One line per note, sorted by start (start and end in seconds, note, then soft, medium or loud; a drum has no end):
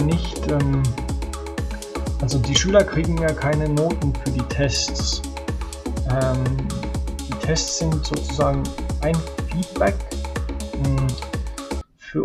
0.00 0.08 C#2 loud
0.00 0.07 C#4 medium
0.00 11.81 E4 medium
0.00 11.81 G#4 medium
0.00 11.81 C#5 medium
0.00 11.81 G#5 medium
0.00 closed hi-hat soft
0.00 percussion blips soft
0.11 kick loud
0.11 closed hi-hat medium
0.11 percussion blips medium
0.11 shaker medium
0.24 closed hi-hat soft
0.24 percussion blips medium
0.36 0.67 C#2 loud
0.36 closed hi-hat loud
0.36 shaker medium
0.49 0.54 C#4 medium
0.49 closed hi-hat soft
0.49 percussion blips medium
0.60 0.64 G#3 medium
0.60 kick loud
0.60 cross-stick loud
0.60 snare loud
0.60 closed hi-hat medium
0.60 shaker medium
0.73 0.90 C#2 loud
0.73 percussion blips medium
0.73 percussion blips soft
0.84 closed hi-hat loud
0.84 shaker medium
0.98 1.15 B1 medium
0.98 closed hi-hat soft
0.98 percussion blips medium
1.09 1.17 C#4 medium
1.09 kick loud
1.09 closed hi-hat medium
1.09 shaker loud
1.22 1.53 C#2 medium
1.22 closed hi-hat soft
1.22 percussion blips medium
1.33 closed hi-hat loud
1.33 percussion blips medium
1.33 shaker medium
1.46 closed hi-hat soft
1.46 percussion blips medium
1.58 1.67 C#2 medium
1.58 1.63 C#4 medium
1.58 kick loud
1.58 cross-stick medium
1.58 snare loud
1.58 closed hi-hat medium
1.58 open hi-hat medium
1.71 1.74 G#3 medium
1.71 closed hi-hat soft
1.71 percussion blips medium
1.82 closed hi-hat loud
1.82 shaker medium
1.95 2.04 C#2 loud
1.95 closed hi-hat soft
1.95 percussion blips medium
2.06 kick loud
2.06 closed hi-hat medium
2.06 shaker medium
2.20 2.27 C#4 medium
2.20 closed hi-hat soft
2.20 percussion blips soft
2.31 2.63 C#2 loud
2.31 snare soft
2.31 closed hi-hat loud
2.31 shaker medium
2.44 closed hi-hat soft
2.44 percussion blips medium
2.55 kick loud
2.55 cross-stick medium
2.55 snare loud
2.55 closed hi-hat medium
2.55 percussion blips medium
2.55 shaker loud
2.69 2.86 C#2 loud
2.69 2.73 C#4 medium
2.69 percussion blips medium
2.80 2.83 G#3 medium
2.80 closed hi-hat loud
2.80 shaker medium
2.93 3.10 B1 medium
2.93 snare soft
2.93 percussion blips soft
3.04 kick loud
3.04 closed hi-hat medium
3.04 shaker medium
3.17 3.48 C#2 medium
3.17 snare soft
3.17 closed hi-hat soft
3.17 percussion blips medium
3.28 3.36 C#4 medium
3.28 closed hi-hat medium
3.28 shaker medium
3.41 snare soft
3.41 closed hi-hat soft
3.41 percussion blips medium
3.53 3.62 C#2 medium
3.53 kick loud
3.53 cross-stick medium
3.53 snare loud
3.53 closed hi-hat medium
3.53 shaker medium
3.66 closed hi-hat soft
3.66 percussion blips soft
3.77 3.83 C#4 medium
3.77 snare loud
3.77 closed hi-hat loud
3.77 percussion blips medium
3.77 shaker medium
3.90 3.99 C#2 loud
3.90 3.93 G#3 medium
3.90 closed hi-hat soft
3.90 percussion blips medium
4.02 kick loud
4.02 closed hi-hat medium
4.02 shaker medium
4.15 snare soft
4.15 closed hi-hat soft
4.15 percussion blips medium
4.26 4.58 C#2 loud
4.26 closed hi-hat loud
4.26 shaker medium
4.38 4.46 C#4 medium
4.38 snare soft
4.38 closed hi-hat soft
4.38 percussion blips medium
4.38 percussion blips soft
4.50 kick loud
4.50 cross-stick medium
4.50 snare loud
4.50 closed hi-hat medium
4.50 shaker medium
4.64 4.81 C#2 loud
4.64 percussion blips medium
4.75 closed hi-hat loud
4.75 shaker medium
4.88 5.05 B1 medium
4.88 4.93 C#4 medium
4.88 closed hi-hat soft
4.88 percussion blips medium
4.99 5.03 G#3 medium
4.99 kick loud
4.99 closed hi-hat medium
4.99 percussion blips medium
4.99 shaker medium
5.12 5.43 C#2 medium
5.12 closed hi-hat soft
5.12 percussion blips soft
5.24 5.29 C#4 medium
5.24 closed hi-hat loud
5.24 shaker medium
5.37 closed hi-hat soft
5.37 percussion blips medium
5.48 5.80 C#2 medium
5.48 5.56 D#4 medium
5.48 kick loud
5.48 cross-stick medium
5.48 snare loud
5.48 closed hi-hat medium
5.48 open hi-hat medium
5.61 5.66 E4 medium
5.61 closed hi-hat soft
5.61 percussion blips medium
5.73 closed hi-hat loud
5.73 shaker medium
5.86 6.16 C#2 loud
5.86 5.88 B3 medium
5.86 closed hi-hat soft
5.86 percussion blips soft
5.97 kick loud
5.97 closed hi-hat medium
5.97 shaker medium
6.10 6.15 C#4 medium
6.10 closed hi-hat soft
6.10 percussion blips medium
6.21 6.53 C#2 loud
6.21 6.25 G#3 medium
6.21 snare medium
6.21 closed hi-hat medium
6.21 ride medium
6.21 shaker medium
6.34 closed hi-hat soft
6.34 percussion blips soft
6.46 6.54 C#4 medium
6.46 kick loud
6.46 cross-stick medium
6.46 snare loud
6.46 closed hi-hat medium
6.46 shaker medium
6.59 6.76 C#2 medium
6.59 percussion blips medium
6.70 closed hi-hat loud
6.70 ride medium
6.70 percussion blips medium
6.70 shaker medium
6.83 7.00 B1 medium
6.83 snare soft
6.83 percussion blips medium
6.94 kick loud
6.94 closed hi-hat medium
6.94 shaker medium
7.07 7.38 C#2 medium
7.07 snare soft
7.07 closed hi-hat soft
7.07 percussion blips soft
7.19 7.24 C#4 medium
7.19 closed hi-hat medium
7.19 ride medium
7.19 shaker medium
7.32 7.35 G#3 medium
7.32 snare soft
7.32 closed hi-hat soft
7.32 percussion blips medium
7.42 7.53 C#2 medium
7.42 kick loud
7.42 cross-stick medium
7.42 snare loud
7.42 closed hi-hat medium
7.42 shaker medium
7.56 7.63 C#4 medium
7.56 closed hi-hat soft
7.56 percussion blips medium
7.67 closed hi-hat medium
7.67 ride medium
7.67 shaker medium
7.80 7.89 C#2 loud
7.80 closed hi-hat soft
7.80 percussion blips soft
7.92 kick loud
7.92 closed hi-hat medium
7.92 percussion blips medium
7.92 shaker medium
8.05 closed hi-hat soft
8.05 percussion blips medium
8.16 8.48 C#2 loud
8.16 closed hi-hat medium
8.16 ride medium
8.16 shaker medium
8.29 8.34 C#4 medium
8.29 closed hi-hat soft
8.29 percussion blips medium
8.41 8.44 G#3 medium
8.41 kick loud
8.41 cross-stick medium
8.41 snare loud
8.41 closed hi-hat medium
8.41 shaker loud
8.54 8.71 C#2 medium
8.54 percussion blips medium
8.54 percussion blips soft
8.65 8.73 C#4 medium
8.65 closed hi-hat medium
8.65 ride medium
8.65 shaker medium
8.78 8.95 B1 medium
8.78 closed hi-hat soft
8.78 percussion blips medium
8.89 kick loud
8.89 closed hi-hat medium
8.89 shaker medium
9.03 9.33 C#2 medium
9.03 closed hi-hat soft
9.03 percussion blips medium
9.14 closed hi-hat medium
9.14 ride medium
9.14 percussion blips medium
9.14 shaker medium
9.27 closed hi-hat soft
9.27 percussion blips soft
9.38 9.48 C#2 medium
9.38 9.44 C#4 medium
9.38 kick loud
9.38 cross-stick medium
9.38 snare loud
9.38 closed hi-hat medium
9.38 open hi-hat medium
9.51 9.54 G#3 medium
9.51 closed hi-hat soft
9.51 percussion blips medium
9.63 closed hi-hat medium
9.63 ride medium
9.63 shaker medium
9.76 9.84 C#2 loud
9.76 9.83 C#4 medium
9.76 closed hi-hat soft
9.76 percussion blips medium
9.87 kick loud
9.87 closed hi-hat medium
9.87 shaker medium
10.00 closed hi-hat soft
10.00 percussion blips soft
10.11 10.43 C#2 loud
10.11 snare medium
10.11 closed hi-hat medium
10.11 ride medium
10.11 shaker medium
10.24 closed hi-hat soft
10.24 percussion blips medium
10.36 kick loud
10.36 cross-stick medium
10.36 snare loud
10.36 closed hi-hat medium
10.36 percussion blips medium
10.36 shaker medium
10.49 10.66 C#2 medium
10.49 10.54 C#4 medium
10.49 percussion blips medium
10.60 10.63 G#3 medium
10.60 closed hi-hat loud
10.60 ride medium
10.73 10.90 B1 medium
10.73 percussion blips soft
10.84 10.93 C#4 medium
10.84 kick loud
10.84 snare loud
10.84 closed hi-hat medium
10.84 shaker medium
10.98 11.28 C#2 medium
10.98 snare soft
10.98 closed hi-hat soft
10.98 percussion blips medium
11.09 closed hi-hat medium
11.09 ride medium
11.09 shaker medium
11.22 snare soft
11.22 closed hi-hat soft
11.22 percussion blips medium
11.33 11.43 C#2 medium
11.33 kick loud
11.33 cross-stick medium
11.33 snare loud
11.33 closed hi-hat medium
11.33 shaker medium
11.47 closed hi-hat soft
11.47 percussion blips soft
11.58 11.63 C#4 medium
11.58 snare loud
11.58 closed hi-hat medium
11.58 ride medium
11.58 percussion blips medium
11.58 shaker medium
11.70 11.79 C#2 loud
11.70 11.74 G#3 medium
11.70 snare loud
11.70 closed hi-hat soft
11.70 percussion blips medium
11.70 shaker medium